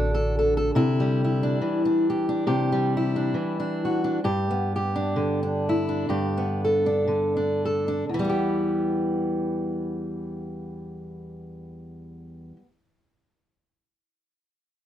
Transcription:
Already playing: upright bass A1, steel-string acoustic guitar D3 D4 F#4 A4
0.14 steel-string acoustic guitar A4
0.39 steel-string acoustic guitar A4
0.57 steel-string acoustic guitar A4
0.75 steel-string acoustic guitar C3 E4
1.00 steel-string acoustic guitar G3
1.24 steel-string acoustic guitar E4
1.43 steel-string acoustic guitar D4
1.61 steel-string acoustic guitar E3
1.85 steel-string acoustic guitar D4
2.10 steel-string acoustic guitar G4
2.29 steel-string acoustic guitar D4
2.47 steel-string acoustic guitar C3 G4
2.72 steel-string acoustic guitar G3
2.97 steel-string acoustic guitar E4
3.16 steel-string acoustic guitar D4
3.34 steel-string acoustic guitar E3
3.60 steel-string acoustic guitar D4
3.85 steel-string acoustic guitar F#4
4.04 steel-string acoustic guitar D4
4.24 steel-string acoustic guitar G2 G4
4.51 steel-string acoustic guitar B3
4.76 steel-string acoustic guitar G4
4.96 steel-string acoustic guitar D4
5.16 steel-string acoustic guitar D3
5.43 steel-string acoustic guitar D4
5.69 steel-string acoustic guitar E4
5.89 steel-string acoustic guitar D4
6.09 steel-string acoustic guitar G2 G4
6.38 steel-string acoustic guitar B3
6.65 steel-string acoustic guitar A4
6.86 steel-string acoustic guitar D4
7.07 steel-string acoustic guitar D3
7.37 steel-string acoustic guitar D4
7.65 steel-string acoustic guitar A4
7.88 steel-string acoustic guitar D4
8.09 steel-string acoustic guitar E2
8.14 steel-string acoustic guitar E3
8.19 steel-string acoustic guitar G3
8.25 steel-string acoustic guitar B3
8.29 steel-string acoustic guitar G4

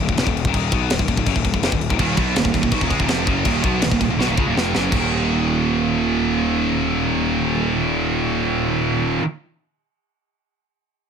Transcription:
0.03 distorted electric guitar D#2 A#2
0.09 picked electric bass D#1, distorted electric guitar A#2, kick
0.13 distorted electric guitar D#2
0.17 picked electric bass F1, distorted electric guitar F2, snare, crash
0.22 distorted electric guitar C3
0.26 picked electric bass D#1, distorted electric guitar D#2 A#2, kick
0.37 crash
0.45 picked electric bass D#1, distorted electric guitar D#2 A#2, kick
0.54 picked electric bass D#1, distorted electric guitar D#2 A#2 D#3, kick, crash
0.72 picked electric bass B1, distorted electric guitar B2 F#3 B3, kick, crash
0.90 picked electric bass D#1, distorted electric guitar D#2 A#2, snare, crash
0.99 picked electric bass D#1, distorted electric guitar D#2 A#2, kick
1.08 picked electric bass D#1, distorted electric guitar D#2 A#2, kick, crash
1.17 picked electric bass D#1, distorted electric guitar D#2 A#2, kick
1.26 picked electric bass F#1, distorted electric guitar F#2 C#3, kick, crash
1.35 picked electric bass D#1, distorted electric guitar D#2 A#2, kick
1.44 picked electric bass D#1, distorted electric guitar D#2 A#2, kick, crash
1.54 picked electric bass D#1, distorted electric guitar D#2 A#2, kick
1.62 picked electric bass F1, distorted electric guitar F2 C3, snare, crash
1.71 picked electric bass D#1, distorted electric guitar D#2 A#2, kick
1.81 crash
1.89 picked electric bass D#1, distorted electric guitar D#2 A#2, kick
1.98 picked electric bass D#1, distorted electric guitar D#2 A#2 D#3, kick, crash
2.16 picked electric bass B1, distorted electric guitar B2 F#3 B3, kick, crash
2.35 picked electric bass D#1, distorted electric guitar D#2 A#2, snare, crash
2.44 picked electric bass D#1, distorted electric guitar D#2 A#2, kick
2.53 picked electric bass D#1, distorted electric guitar D#2 A#2, kick, crash
2.62 picked electric bass D#1, distorted electric guitar D#2 A#2, kick
2.71 picked electric bass B1, distorted electric guitar B2 F#3, kick, crash
2.80 picked electric bass D#1, distorted electric guitar D#2 A#2, kick
2.88 picked electric bass C#2, distorted electric guitar C#3 G#3, kick, crash
2.97 picked electric bass D#1, distorted electric guitar D#2 A#2, kick
3.06 distorted electric guitar F2 C3 F3, snare, crash
3.11 picked electric bass F1
3.25 picked electric bass F#1, distorted electric guitar F#2 C#3 F#3, kick, crash
3.44 picked electric bass D#1, distorted electric guitar D#2 A#2 D#3, kick, crash
3.62 picked electric bass B1, distorted electric guitar B2 F#3 B3, kick, crash
3.82 picked electric bass D#1, distorted electric guitar D#2 A#2, snare, crash
3.91 picked electric bass D#1, distorted electric guitar D#2 A#2, kick
4.00 picked electric bass D#1, distorted electric guitar D#2 A#2, kick, crash
4.10 picked electric bass D#1, distorted electric guitar D#2 A#2
4.19 picked electric bass B1, distorted electric guitar B2 F#3, snare
4.28 picked electric bass D#1, distorted electric guitar D#2 A#2
4.37 picked electric bass C#2, distorted electric guitar C#3 G#3, kick
4.48 picked electric bass D#1, distorted electric guitar D#2 A#2
4.57 picked electric bass F1, distorted electric guitar F2 C3 F3, snare
4.75 picked electric bass F#1, distorted electric guitar F#2 C#3 F#3, snare
4.92 picked electric bass D#1, distorted electric guitar D#2 A#2, kick, crash
4.96 distorted electric guitar D#3

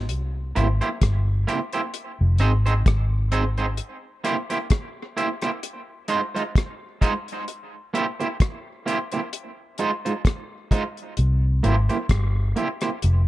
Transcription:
Already playing: fingered electric bass G#1
0.09 fingered electric bass C2, closed hi-hat
0.56 fingered electric bass G#1, clean electric guitar A#3 E4 G4 C5, closed hi-hat
0.81 clean electric guitar A#3 E4 G4 C5, closed hi-hat
1.01 fingered electric bass G1, kick, cross-stick, closed hi-hat
1.47 clean electric guitar A#3 E4 G4 C5, closed hi-hat
1.73 clean electric guitar A#3 E4 G4 C5, closed hi-hat
1.94 closed hi-hat
2.21 fingered electric bass F1
2.38 fingered electric bass G#1, clean electric guitar C4 D#4 G#4 C5, closed hi-hat
2.66 clean electric guitar C4 D#4 G#4 C5, closed hi-hat
2.86 fingered electric bass G#1, kick, cross-stick, closed hi-hat
3.32 clean electric guitar C4 D#4 G#4 C5, closed hi-hat
3.58 clean electric guitar C4 D#4 G#4 C5, closed hi-hat
3.77 closed hi-hat
4.24 clean electric guitar A#3 E4 G4 C5, closed hi-hat
4.50 clean electric guitar A#3 E4 G4 C5, closed hi-hat
4.70 kick, cross-stick, closed hi-hat
5.17 clean electric guitar A#3 E4 G4 C5, closed hi-hat
5.42 clean electric guitar A#3 E4 G4 C5, cross-stick, closed hi-hat
5.63 closed hi-hat
6.08 clean electric guitar G#3 D#4 F4 C5, closed hi-hat
6.35 clean electric guitar G#3 D#4 F4 C5, closed hi-hat
6.55 kick, cross-stick, closed hi-hat
7.01 clean electric guitar G#3 D#4 F4 C5, kick, closed hi-hat
7.28 closed hi-hat
7.48 closed hi-hat
7.94 clean electric guitar A#3 E4 G4 C5, closed hi-hat
8.20 clean electric guitar A#3 E4 G4 C5, closed hi-hat
8.40 kick, cross-stick, closed hi-hat
8.86 clean electric guitar A#3 E4 G4 C5, closed hi-hat
9.12 clean electric guitar A#3 E4 G4 C5, closed hi-hat
9.33 closed hi-hat
9.78 clean electric guitar G#3 D#4 F4 C5, closed hi-hat
10.05 clean electric guitar G#3 D#4 F4 C5, closed hi-hat
10.25 kick, cross-stick, closed hi-hat
10.71 clean electric guitar G#3 D#4 F4 C5, kick, closed hi-hat
10.97 closed hi-hat
11.17 fingered electric bass C2, closed hi-hat
11.63 fingered electric bass G#1, clean electric guitar A#3 E4 G4 C5, closed hi-hat
11.89 clean electric guitar A#3 E4 G4 C5, closed hi-hat
12.09 fingered electric bass G1, kick, cross-stick, closed hi-hat
12.56 clean electric guitar A#3 E4 G4 C5, closed hi-hat
12.81 clean electric guitar A#3 E4 G4 C5, cross-stick, closed hi-hat
13.02 fingered electric bass F1, closed hi-hat

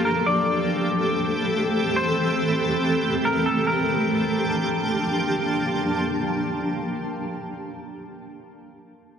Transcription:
Already playing: ambient pad F3 A#3 D4 G4 A4, synth texture A#3 A4 F5 G5
0.05 clean electric guitar A#4
0.26 ambient pad E3 A3 C4 G4 A4, synth texture C4 G5, clean electric guitar D5
1.96 clean electric guitar C5
3.25 clean electric guitar A#4
3.46 clean electric guitar A4
3.67 ambient pad F3 A#3 D4 G4 A5, synth texture A#3 F5 G5 A5, clean electric guitar A#4

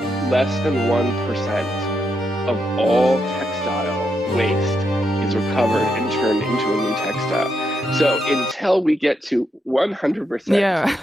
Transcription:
Already playing: viola section D4, violin section A#4
0.00 harpsichord G2 A#3 D4 G4, cello section G2, violin section G4, violin D5
0.39 violin D#5
0.75 violin F5
0.94 violin D#5
1.10 violin D5
1.28 violin C5
1.46 violin D#5
1.82 violin D5
2.17 violin A#4
2.53 violin C5
2.84 harpsichord C4 D4 A4
2.88 harpsichord F#2, cello section F#2, violin section A4 C5, violin D5
3.25 violin D#5
3.61 violin D5
3.96 violin C5
4.26 harpsichord A#3 D4 G4
4.31 harpsichord G2, cello section G2, viola section D4, violin section G4 A#4, violin A#4
4.50 violin C5
4.67 violin D5
4.86 violin C5
5.02 violin A#4
5.37 violin D5
5.55 violin A5
5.68 harpsichord C4 D#4 A4
5.72 harpsichord C3, cello section C3, viola section D#4, violin section G4 C5
6.07 viola section D#4, violin section G4 C5, violin A#5
6.43 cello section C3, harpsichord C3, viola section D#4, violin section G4 C5, violin C6
6.78 viola section D#4, violin section G4 C5, violin D6
6.97 violin D#6
7.14 harpsichord C3, cello section C3, viola section D#4, violin section G4 C5, violin C6
7.33 violin D6
7.49 viola section D#4, violin section G4 C5, violin D#6
7.85 cello section C3, harpsichord C3, viola section D#4, violin section G4 C5, violin F6
8.20 viola section D#4, violin section G4 C5, violin D#6

